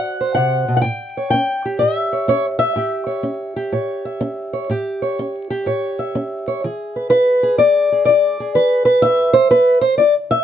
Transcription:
Already playing: A2 F#4 C5 F#5
0.21 C5
0.35 C3 F#5
0.68 B2
0.77 F#5
0.82 A2 G5
1.17 C#5
1.30 C#4 G5
1.65 G4
1.79 A2 D#5
1.96 E5
2.13 C#5
2.28 C#4 C#5
2.59 E5
2.76 A2 G4
3.06 C#5
3.23 C#4
3.56 G4
3.72 A2 C#5
4.05 E5
4.21 C#4
4.53 C#5
4.69 A2 G4
5.02 C#5
5.19 C#4
5.50 G4
5.66 A2 C#5
5.99 E5
6.15 C#4
6.48 C#5
6.64 E3 G#4
6.96 B4
7.10 E4 B4
7.43 G#4
7.58 B3 D5
7.92 G#4
8.05 E4 D5
8.40 G#4
8.55 E3 B4
8.85 B4
9.02 E4 E5
9.33 C5
9.51 B3 B4
9.81 C5
9.98 E4 D5
10.31 E5

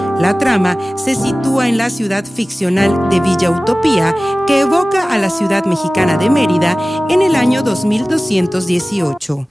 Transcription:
Already playing: G2 G3 A#3 C4 F4 G4 A4
1.16 C3 G3
1.21 A#3 D4
1.27 E4
2.77 F2 C3 G3 A3 D5
2.82 F4 G4
3.64 A4
4.19 G4
4.98 F4
5.21 E4
5.77 D#4
5.95 G#2 D#3 F#3 A#3
6.00 C4 F4
7.31 C3 G#3 C4 D#4
8.01 F#4
8.39 G#4
8.79 A#4
8.99 F4

